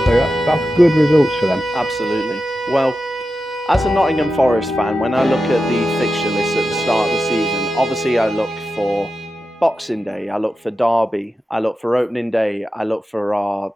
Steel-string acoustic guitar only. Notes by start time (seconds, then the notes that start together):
Already playing: E3
0.07 E2 G#4
3.74 F2 G4
4.20 D#4
4.67 G4
5.16 E2 E3 G#3
5.21 D4 G#4
6.65 G#4
6.71 B4
6.77 E5